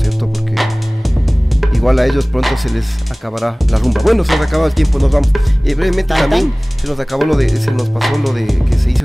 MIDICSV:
0, 0, Header, 1, 3, 480
1, 0, Start_track
1, 0, Tempo, 465116
1, 1562, Time_signature, 4, 2, 24, 8
1, 9289, End_track
2, 0, Start_track
2, 0, Title_t, "808-style bass"
2, 0, Program_c, 0, 38
2, 0, Note_on_c, 0, 45, 104
2, 1041, Note_off_c, 0, 45, 0
2, 1083, Note_on_c, 0, 38, 111
2, 1198, Note_off_c, 0, 38, 0
2, 1203, Note_on_c, 0, 38, 101
2, 1318, Note_off_c, 0, 38, 0
2, 1323, Note_on_c, 0, 38, 106
2, 1553, Note_off_c, 0, 38, 0
2, 1563, Note_on_c, 0, 33, 114
2, 1793, Note_off_c, 0, 33, 0
2, 1803, Note_on_c, 0, 33, 105
2, 3201, Note_off_c, 0, 33, 0
2, 3723, Note_on_c, 0, 35, 104
2, 4881, Note_off_c, 0, 35, 0
2, 4923, Note_on_c, 0, 35, 108
2, 5153, Note_off_c, 0, 35, 0
2, 5162, Note_on_c, 0, 35, 107
2, 5393, Note_off_c, 0, 35, 0
2, 5403, Note_on_c, 0, 28, 113
2, 5633, Note_off_c, 0, 28, 0
2, 5643, Note_on_c, 0, 28, 105
2, 7041, Note_off_c, 0, 28, 0
2, 7563, Note_on_c, 0, 45, 106
2, 8721, Note_off_c, 0, 45, 0
2, 8762, Note_on_c, 0, 38, 111
2, 8878, Note_off_c, 0, 38, 0
2, 8883, Note_on_c, 0, 38, 103
2, 8998, Note_off_c, 0, 38, 0
2, 9002, Note_on_c, 0, 38, 106
2, 9233, Note_off_c, 0, 38, 0
2, 9243, Note_on_c, 0, 33, 116
2, 9289, Note_off_c, 0, 33, 0
2, 9289, End_track
3, 0, Start_track
3, 0, Title_t, "Drums"
3, 43, Note_on_c, 9, 42, 81
3, 118, Note_off_c, 9, 42, 0
3, 118, Note_on_c, 9, 42, 69
3, 222, Note_off_c, 9, 42, 0
3, 358, Note_on_c, 9, 42, 77
3, 462, Note_off_c, 9, 42, 0
3, 603, Note_on_c, 9, 42, 41
3, 604, Note_on_c, 9, 39, 121
3, 706, Note_off_c, 9, 42, 0
3, 707, Note_off_c, 9, 39, 0
3, 723, Note_on_c, 9, 42, 71
3, 826, Note_off_c, 9, 42, 0
3, 847, Note_on_c, 9, 42, 84
3, 950, Note_off_c, 9, 42, 0
3, 1083, Note_on_c, 9, 36, 95
3, 1085, Note_on_c, 9, 42, 80
3, 1186, Note_off_c, 9, 36, 0
3, 1188, Note_off_c, 9, 42, 0
3, 1203, Note_on_c, 9, 36, 95
3, 1306, Note_off_c, 9, 36, 0
3, 1320, Note_on_c, 9, 42, 68
3, 1323, Note_on_c, 9, 36, 99
3, 1423, Note_off_c, 9, 42, 0
3, 1426, Note_off_c, 9, 36, 0
3, 1563, Note_on_c, 9, 36, 119
3, 1563, Note_on_c, 9, 42, 81
3, 1666, Note_off_c, 9, 36, 0
3, 1666, Note_off_c, 9, 42, 0
3, 1682, Note_on_c, 9, 37, 103
3, 1785, Note_off_c, 9, 37, 0
3, 1803, Note_on_c, 9, 36, 94
3, 1803, Note_on_c, 9, 42, 76
3, 1906, Note_off_c, 9, 36, 0
3, 1906, Note_off_c, 9, 42, 0
3, 2038, Note_on_c, 9, 42, 72
3, 2142, Note_off_c, 9, 42, 0
3, 2163, Note_on_c, 9, 37, 68
3, 2266, Note_off_c, 9, 37, 0
3, 2278, Note_on_c, 9, 42, 72
3, 2381, Note_off_c, 9, 42, 0
3, 2520, Note_on_c, 9, 42, 66
3, 2524, Note_on_c, 9, 39, 115
3, 2623, Note_off_c, 9, 42, 0
3, 2627, Note_off_c, 9, 39, 0
3, 2767, Note_on_c, 9, 42, 78
3, 2870, Note_off_c, 9, 42, 0
3, 3003, Note_on_c, 9, 42, 50
3, 3083, Note_off_c, 9, 42, 0
3, 3083, Note_on_c, 9, 42, 66
3, 3163, Note_off_c, 9, 42, 0
3, 3163, Note_on_c, 9, 42, 87
3, 3240, Note_off_c, 9, 42, 0
3, 3240, Note_on_c, 9, 42, 70
3, 3343, Note_off_c, 9, 42, 0
3, 3483, Note_on_c, 9, 42, 80
3, 3586, Note_off_c, 9, 42, 0
3, 3722, Note_on_c, 9, 36, 94
3, 3723, Note_on_c, 9, 42, 44
3, 3803, Note_off_c, 9, 42, 0
3, 3803, Note_on_c, 9, 42, 60
3, 3826, Note_off_c, 9, 36, 0
3, 3882, Note_off_c, 9, 42, 0
3, 3882, Note_on_c, 9, 42, 80
3, 3962, Note_off_c, 9, 42, 0
3, 3962, Note_on_c, 9, 42, 60
3, 4043, Note_off_c, 9, 42, 0
3, 4043, Note_on_c, 9, 42, 59
3, 4083, Note_on_c, 9, 37, 67
3, 4123, Note_off_c, 9, 42, 0
3, 4123, Note_on_c, 9, 42, 57
3, 4186, Note_off_c, 9, 37, 0
3, 4198, Note_off_c, 9, 42, 0
3, 4198, Note_on_c, 9, 42, 75
3, 4301, Note_off_c, 9, 42, 0
3, 4442, Note_on_c, 9, 42, 57
3, 4443, Note_on_c, 9, 39, 123
3, 4503, Note_off_c, 9, 42, 0
3, 4503, Note_on_c, 9, 42, 58
3, 4547, Note_off_c, 9, 39, 0
3, 4563, Note_off_c, 9, 42, 0
3, 4563, Note_on_c, 9, 42, 58
3, 4623, Note_off_c, 9, 42, 0
3, 4623, Note_on_c, 9, 42, 58
3, 4687, Note_off_c, 9, 42, 0
3, 4687, Note_on_c, 9, 42, 84
3, 4790, Note_off_c, 9, 42, 0
3, 4923, Note_on_c, 9, 36, 96
3, 4923, Note_on_c, 9, 42, 84
3, 5003, Note_off_c, 9, 42, 0
3, 5003, Note_on_c, 9, 42, 64
3, 5026, Note_off_c, 9, 36, 0
3, 5083, Note_off_c, 9, 42, 0
3, 5083, Note_on_c, 9, 42, 49
3, 5160, Note_on_c, 9, 46, 75
3, 5162, Note_on_c, 9, 36, 96
3, 5163, Note_off_c, 9, 42, 0
3, 5163, Note_on_c, 9, 42, 55
3, 5263, Note_off_c, 9, 46, 0
3, 5266, Note_off_c, 9, 36, 0
3, 5266, Note_off_c, 9, 42, 0
3, 5283, Note_on_c, 9, 42, 56
3, 5386, Note_off_c, 9, 42, 0
3, 5403, Note_on_c, 9, 36, 122
3, 5403, Note_on_c, 9, 42, 81
3, 5506, Note_off_c, 9, 36, 0
3, 5506, Note_off_c, 9, 42, 0
3, 5522, Note_on_c, 9, 37, 105
3, 5625, Note_off_c, 9, 37, 0
3, 5643, Note_on_c, 9, 36, 92
3, 5643, Note_on_c, 9, 42, 72
3, 5746, Note_off_c, 9, 36, 0
3, 5746, Note_off_c, 9, 42, 0
3, 5878, Note_on_c, 9, 42, 74
3, 5981, Note_off_c, 9, 42, 0
3, 6003, Note_on_c, 9, 37, 65
3, 6106, Note_off_c, 9, 37, 0
3, 6118, Note_on_c, 9, 42, 69
3, 6221, Note_off_c, 9, 42, 0
3, 6360, Note_on_c, 9, 42, 67
3, 6364, Note_on_c, 9, 39, 120
3, 6463, Note_off_c, 9, 42, 0
3, 6467, Note_off_c, 9, 39, 0
3, 6607, Note_on_c, 9, 42, 77
3, 6710, Note_off_c, 9, 42, 0
3, 6843, Note_on_c, 9, 42, 52
3, 6923, Note_off_c, 9, 42, 0
3, 6923, Note_on_c, 9, 42, 68
3, 7003, Note_off_c, 9, 42, 0
3, 7003, Note_on_c, 9, 42, 88
3, 7080, Note_off_c, 9, 42, 0
3, 7080, Note_on_c, 9, 42, 72
3, 7183, Note_off_c, 9, 42, 0
3, 7323, Note_on_c, 9, 42, 80
3, 7426, Note_off_c, 9, 42, 0
3, 7442, Note_on_c, 9, 37, 101
3, 7545, Note_off_c, 9, 37, 0
3, 7563, Note_on_c, 9, 36, 92
3, 7563, Note_on_c, 9, 42, 45
3, 7643, Note_off_c, 9, 42, 0
3, 7643, Note_on_c, 9, 42, 62
3, 7666, Note_off_c, 9, 36, 0
3, 7723, Note_off_c, 9, 42, 0
3, 7723, Note_on_c, 9, 42, 78
3, 7799, Note_off_c, 9, 42, 0
3, 7799, Note_on_c, 9, 42, 68
3, 7902, Note_off_c, 9, 42, 0
3, 7923, Note_on_c, 9, 37, 68
3, 8026, Note_off_c, 9, 37, 0
3, 8038, Note_on_c, 9, 42, 75
3, 8141, Note_off_c, 9, 42, 0
3, 8283, Note_on_c, 9, 42, 43
3, 8284, Note_on_c, 9, 39, 122
3, 8386, Note_off_c, 9, 42, 0
3, 8387, Note_off_c, 9, 39, 0
3, 8403, Note_on_c, 9, 42, 70
3, 8506, Note_off_c, 9, 42, 0
3, 8527, Note_on_c, 9, 42, 84
3, 8630, Note_off_c, 9, 42, 0
3, 8763, Note_on_c, 9, 36, 100
3, 8765, Note_on_c, 9, 42, 80
3, 8866, Note_off_c, 9, 36, 0
3, 8868, Note_off_c, 9, 42, 0
3, 8883, Note_on_c, 9, 36, 99
3, 8986, Note_off_c, 9, 36, 0
3, 9000, Note_on_c, 9, 42, 66
3, 9002, Note_on_c, 9, 36, 100
3, 9103, Note_off_c, 9, 42, 0
3, 9106, Note_off_c, 9, 36, 0
3, 9242, Note_on_c, 9, 36, 121
3, 9243, Note_on_c, 9, 42, 76
3, 9289, Note_off_c, 9, 36, 0
3, 9289, Note_off_c, 9, 42, 0
3, 9289, End_track
0, 0, End_of_file